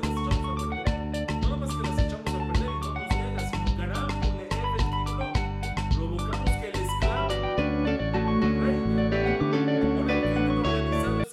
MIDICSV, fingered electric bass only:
0, 0, Header, 1, 2, 480
1, 0, Start_track
1, 0, Key_signature, 2, "major"
1, 0, Tempo, 558659
1, 751, Time_signature, 4, 2, 24, 8
1, 9656, End_track
2, 0, Start_track
2, 0, Title_t, "Fingered electric bass"
2, 0, Program_c, 0, 33
2, 26, Note_on_c, 0, 38, 77
2, 634, Note_off_c, 0, 38, 0
2, 743, Note_on_c, 0, 38, 81
2, 1051, Note_off_c, 0, 38, 0
2, 1112, Note_on_c, 0, 38, 76
2, 1818, Note_off_c, 0, 38, 0
2, 1949, Note_on_c, 0, 38, 77
2, 2557, Note_off_c, 0, 38, 0
2, 2672, Note_on_c, 0, 31, 80
2, 2977, Note_off_c, 0, 31, 0
2, 3043, Note_on_c, 0, 31, 76
2, 3746, Note_off_c, 0, 31, 0
2, 3877, Note_on_c, 0, 31, 76
2, 4483, Note_off_c, 0, 31, 0
2, 4598, Note_on_c, 0, 31, 84
2, 4902, Note_off_c, 0, 31, 0
2, 4953, Note_on_c, 0, 31, 79
2, 5661, Note_off_c, 0, 31, 0
2, 5795, Note_on_c, 0, 31, 69
2, 6402, Note_off_c, 0, 31, 0
2, 6509, Note_on_c, 0, 38, 100
2, 6817, Note_off_c, 0, 38, 0
2, 6875, Note_on_c, 0, 33, 76
2, 7178, Note_off_c, 0, 33, 0
2, 7240, Note_on_c, 0, 38, 80
2, 7542, Note_off_c, 0, 38, 0
2, 7605, Note_on_c, 0, 33, 76
2, 8006, Note_off_c, 0, 33, 0
2, 8083, Note_on_c, 0, 50, 92
2, 8382, Note_off_c, 0, 50, 0
2, 8444, Note_on_c, 0, 38, 99
2, 8744, Note_off_c, 0, 38, 0
2, 8802, Note_on_c, 0, 33, 78
2, 9101, Note_off_c, 0, 33, 0
2, 9147, Note_on_c, 0, 38, 87
2, 9454, Note_off_c, 0, 38, 0
2, 9508, Note_on_c, 0, 33, 79
2, 9656, Note_off_c, 0, 33, 0
2, 9656, End_track
0, 0, End_of_file